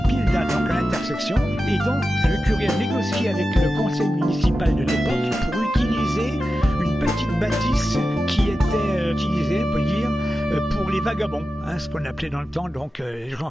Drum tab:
CC |----------|----------|----------|---------x|
HH |xxxxxxxxxx|xxxxxxxxxx|xxxxxxxxxx|xxxxxxxxx-|
SD |--o-o-----|--o-o-----|--o-o-----|--o-o---o-|
BD |oo----o---|oo----o---|oo----o---|o----o--oo|

CC |----------|----------|
HH |----------|----------|
SD |----------|----------|
BD |----------|----------|